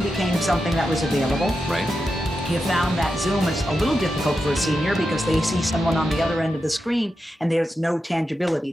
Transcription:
Already playing: D1 D2 A2 D3
0.14 D1 D2 A2 D3 E5, crash
0.32 A1 D2 A2 D3 D5, snare, crash
0.53 A1 D2 A2 D3, kick, crash
0.71 C2 D2 A2 D3 F5, kick, crash
0.91 D1 D2 A2 D3, crash
1.03 G5
1.10 A1 D2 A2 D3, snare, crash
1.28 A1 D2 A2 D3, kick, crash
1.32 A5
1.49 F1 F2 C3 F3, kick, crash
1.68 A1 F2 C3 F3, crash
1.87 D2 F2 C3 F3 B5, snare, crash
2.06 F1 F2 C3 F3 A5, kick, crash
2.25 F1 F2 C3 F3, kick, crash
2.44 F1 F2 C3 F3, crash
2.63 F1 F2 C3 F3, snare, crash
2.83 A1 F2 C3 F3, kick, crash
3.01 G1 G2 D3 G3 D5, kick, crash
3.21 G1 G2 D3 G3, crash
3.41 D1 G2 D3 G3 F5, snare, crash
3.60 D1 G2 D3 G3, kick, crash
3.71 E5
3.79 F1 G2 D3 G3 D5, kick, crash
3.99 G1 G2 D3 G3 D5, crash
4.18 D2 G2 D3 G3 B4, snare, crash
4.37 D2 G2 D3 G3 B4, kick, crash
4.57 A1 A2 E3 A3 C5, kick, snare
4.76 C2 A2 E3 A3
4.95 G2 A2 E3 A3, high tom
5.15 A1 A2 E3 A3
5.33 A1 A2 E3 A3, kick, mid tom
5.53 A1 A2 E3 A3, mid tom
5.72 A1 A2 E3 A3, floor tom
5.91 A1 A2 E3 A3, floor tom
6.11 D1 D2 A2 D3 D5, kick, crash

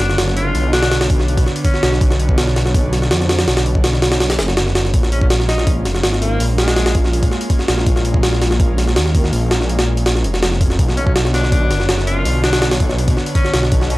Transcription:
Already playing: D3 B3 D4 C#5
0.00 F#1, snare, open hi-hat
0.09 snare
0.18 F#1, snare, open hi-hat
0.28 snare
0.37 F4, open hi-hat
0.55 B1, open hi-hat
0.73 D4, snare, open hi-hat
0.83 snare, open hi-hat
0.91 snare, open hi-hat
1.01 snare, open hi-hat
1.10 kick, open hi-hat
1.19 snare
1.28 open hi-hat
1.37 kick, open hi-hat
1.46 snare
1.56 open hi-hat
1.64 C#4, kick, open hi-hat
1.74 snare
1.83 B1, snare, open hi-hat
1.92 snare
2.01 B1, kick, open hi-hat
2.11 snare
2.20 open hi-hat
2.29 kick
2.38 snare, open hi-hat
2.47 snare
2.56 snare, open hi-hat
2.66 snare
2.74 kick, open hi-hat
2.93 snare, open hi-hat
3.02 snare
3.11 F2, snare, open hi-hat
3.21 snare
3.29 snare, open hi-hat
3.39 snare, open hi-hat
3.48 B1, snare, open hi-hat
3.57 snare, open hi-hat
3.66 open hi-hat
3.75 kick
3.84 snare, open hi-hat
3.93 snare
4.02 snare, open hi-hat
4.12 snare, open hi-hat
4.20 snare, open hi-hat
4.30 snare, open hi-hat
4.39 F#1, snare, open hi-hat
4.48 snare
4.57 snare, open hi-hat
4.67 snare
4.75 snare, open hi-hat
4.85 snare
4.93 A#1 G#3 A#3 C#4 F4, kick, open hi-hat
5.03 snare
5.12 C#4, open hi-hat
5.21 C#4, kick
5.30 snare, open hi-hat
5.40 snare
5.49 D#4, snare, open hi-hat
5.58 snare
5.67 kick, open hi-hat
5.85 F1, snare, open hi-hat
5.95 snare
6.03 G#1, snare, open hi-hat
6.13 snare
6.22 A#3, open hi-hat
6.40 A#1, open hi-hat
6.58 G#3, snare, open hi-hat
6.68 snare, open hi-hat
6.76 snare, open hi-hat
6.86 snare, open hi-hat
6.95 kick, open hi-hat
7.04 snare
7.13 open hi-hat
7.23 kick, open hi-hat
7.32 snare
7.41 open hi-hat
7.50 kick, open hi-hat
7.59 snare
7.68 A#1, snare, open hi-hat
7.78 snare
7.86 A#1, kick, open hi-hat
7.96 snare
8.05 open hi-hat
8.14 kick
8.23 snare, open hi-hat
8.33 snare
8.41 snare, open hi-hat
8.51 snare
8.60 kick, open hi-hat
8.78 snare, open hi-hat
8.88 snare
8.96 D#2, snare, open hi-hat
9.06 snare
9.15 kick, open hi-hat
9.24 snare
9.33 A#1, open hi-hat
9.51 snare, open hi-hat
9.61 snare
9.69 open hi-hat
9.79 snare, open hi-hat
9.97 open hi-hat
10.06 snare, open hi-hat
10.15 snare
10.24 F1, open hi-hat
10.34 snare
10.43 snare, open hi-hat
10.52 snare
10.61 kick, open hi-hat
10.70 snare
10.79 B1 D3 B3 D4 C#5, kick, open hi-hat
10.89 snare
10.97 C#4, open hi-hat
11.06 C#4, kick
11.16 snare, open hi-hat
11.25 snare
11.34 D4, snare, open hi-hat
11.43 snare
11.52 D4, kick, open hi-hat
11.70 F#1, snare, open hi-hat
11.80 snare
11.89 F#1, snare, open hi-hat
11.98 snare
12.07 F4, open hi-hat
12.25 B1, open hi-hat
12.44 D4, snare, open hi-hat
12.53 snare, open hi-hat
12.62 snare, open hi-hat
12.71 snare, open hi-hat
12.80 kick, open hi-hat
12.90 snare
12.98 open hi-hat
13.08 kick, open hi-hat
13.17 snare
13.26 open hi-hat
13.35 C#4, kick, open hi-hat
13.45 snare
13.53 B1, snare, open hi-hat
13.63 snare
13.72 B1, kick, open hi-hat
13.81 snare
13.90 open hi-hat

